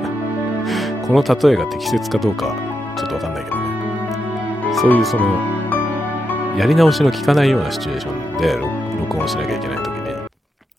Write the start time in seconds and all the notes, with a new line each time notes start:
Already playing: D4 F#4
0.06 A2 A3 E5
0.21 E5
0.36 D5
0.51 E5
0.67 F#4
0.81 D5
0.97 E5
1.12 D5
1.27 F#4
1.42 D5
1.56 F#4 B5
1.71 D4
1.84 A2 G#3 C#4 E5 A5
2.00 E4
2.14 C#4 E4
2.29 E4
2.42 C#4 F#4 E5 C#6
2.56 E4
2.70 C#4 E4 G#5
2.84 E4
2.97 C#4 D4 C#5 E6
3.11 E4
3.25 C#4 E5
3.38 E4
3.51 A2 E4 F#4 F#5 C#6
3.66 F#4
3.80 G#3 E4
3.94 F#4
4.08 E4 E5
4.21 F#4
4.36 E4 F#5
4.50 F#4
4.62 D4 E4 G#4 B5
4.75 F#4 D6
4.89 E4 E5 C#6
5.02 F#4
5.15 A2 D4 E4 F#4 B5
5.30 C#4
5.44 F#3 D4
5.57 C#4
5.71 D4 D5 D6
5.85 C#4
5.99 D4 F#5
6.14 C#4
6.27 D4 F#4 C#6
6.43 C#4
6.57 D4 E4 D5
6.73 C#4
6.87 A2 D4 E5 F#6
7.03 E4
7.17 F#3 D4
7.32 E4
7.46 D4 G#4 D5 E6
7.61 E4
7.76 D4 F#4 E5
7.91 E4
8.05 D4 E4 F#4
8.20 E4
8.33 D4 D5 B5
8.50 E4
8.62 A2 G#3 C#4 A5
8.79 E4
8.91 G#3 C#4 E4
9.07 E4
9.20 C#4 F#4 C#5 C#6
9.35 E4
9.49 C#4 E4 E5
9.63 E4
9.77 C#4 G#4 E6
9.91 E4
10.05 C#4 C#5
10.20 E4